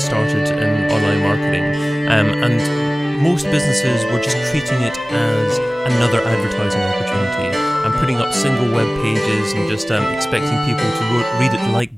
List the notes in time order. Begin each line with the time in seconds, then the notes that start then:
0.03 D3 F#4 D5
0.89 D4 F#4 A4
1.32 G4
1.74 A3 A4
2.16 B4
2.59 D4 F#4 A4
3.03 G4
3.43 G2 B4 D5
3.85 A2 C5
4.08 E5
4.27 B2 D4 G4 B4 D5
4.68 C3 E5
4.89 C5
5.09 D3 B4 D5
5.50 B2 C5
5.70 E5
5.89 A2 D4 G4 B4 D5
6.12 E5
6.30 G2 C5
6.52 D5
6.71 F#2 F#5
6.92 D5
7.11 B2 E5
7.52 D3 D4 A4 C5 D5
7.74 C5
7.93 B2 D5
8.14 F#5
8.33 G2 G4 E5
8.55 D5
8.74 D3 B4
8.96 C5
9.15 G3 D4 G4 B4
9.36 C5
9.56 E3
9.80 D5
9.97 C3 A4 E5
10.18 G5
10.38 D3 F#5
10.78 E3 C4 G4 C5 G5
11.01 B5
11.19 F#3 A5
11.58 G3 G#4 G5
11.63 G4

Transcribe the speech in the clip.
started in online marketing, um, and most businesses were just treating it as another advertising opportunity and putting up single web pages and just um, expecting people to ro- read it like